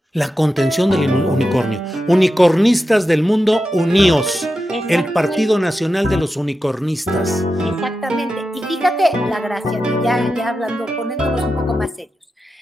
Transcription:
0.57 E4 E5
0.89 G2 G3 A3 B3 C#4 F#4 C#5
1.08 D4 D5
1.41 B3 B4
1.60 G3 G4
1.93 D3 D4
2.11 D#3 D#4
3.53 E5
3.65 D5
3.78 F4
3.90 G#4
3.98 D#2 D#3 D4 F4 G4
4.04 C5
4.17 D5
4.26 A#4
4.35 G4
4.42 D#4
4.56 F4
4.70 G4
4.82 A#3
4.94 D4
5.07 F4
5.20 G4
6.03 C#2 C#3 B3 E4 G4
7.06 F#2 F#3 G3 A#3 E4 G4 G#4
7.26 F#3 F#4
7.60 E3 E4
7.78 G#3 G#4
8.10 A#3 A#4
8.29 A3 A4
8.62 C4 C5
8.80 D4 D5
9.13 B2 F#3 A3 B3 D4 B4
9.32 A3 A4
9.64 B2 F#3 A3 D4 B4
9.84 D4 D5
10.17 B3 B4
10.36 C4 C5
10.68 C#4 C#5
10.87 D4 D5
11.19 D2 D3 C4 E4 F#4 E5
11.37 F#4 F#5

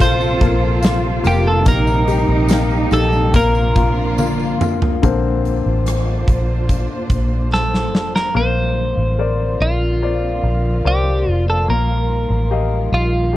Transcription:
Already playing: A#1 C3 F3 A#3 C4 F4 A4
0.00 F4 C5, kick, closed hi-hat, tambourine
0.21 tambourine
0.41 A#1 A#3, kick, closed hi-hat
0.82 F4, snare, closed hi-hat, tambourine
1.24 F1 A#3 G4, closed hi-hat, tambourine
1.48 A4
1.66 A#1 G3 A#3 D#4 G4 A#4, kick, closed hi-hat, tambourine
1.87 tambourine
2.08 G4, closed hi-hat, tambourine
2.29 A#1
2.48 A#3, snare, closed hi-hat, tambourine
2.70 tambourine
2.91 A#1 G4 A4, closed hi-hat, tambourine
3.13 tambourine
3.34 A#1 F3 A#3 D4 F4 A#4, kick, closed hi-hat, tambourine
3.55 tambourine
3.76 F4, kick, closed hi-hat
4.18 A#3, high tom, tambourine
4.39 tambourine
4.61 F1 F4, mid tom, tambourine
4.82 floor tom
5.02 A#1 D3 A#3 C4 D4 F4 C5, kick, closed hi-hat
5.45 closed hi-hat
5.66 A1
5.86 cross-stick, closed hi-hat
6.28 A#1, kick, closed hi-hat
6.69 kick, closed hi-hat
7.10 A#1, kick, closed hi-hat
7.53 A4, snare
7.74 snare
7.93 F1, snare
8.16 A#4, snare
8.35 A#1 D3 F3 A#3 C4 F4 C5
8.97 A1
9.19 A#4 C5 D5
9.60 A#1 F4
10.02 A#4 C5 D5
10.43 A#1
10.85 C2 G4 A#4 C5 D5
11.27 F1
11.31 F4
11.50 A4
11.68 A#1 D#3 G3 A#3 A#4
12.30 A1
12.51 G4 D#5 F5
12.92 A#1 F4
13.33 G4

